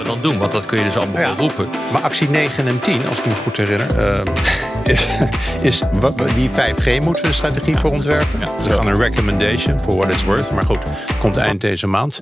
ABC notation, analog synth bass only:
X:1
M:4/4
L:1/16
Q:"Swing 16ths" 1/4=125
K:Em
V:1 name="Analog synth bass" clef=bass
C,,2 z E,,2 z2 A,,, A,,,4 z E,,2 z | E,,2 z G,,3 z D,, z8 | C,,2 z E,,2 z2 A,,, A,,,4 z E,,2 z | E,,2 z G,,3 z D,, z2 D,, z3 C,, D,, |
C,,2 z E,,2 z2 A,,, A,,,4 z E,,2 z | E,,2 z G,,3 z D,, z2 D,, z3 C,, D,, |]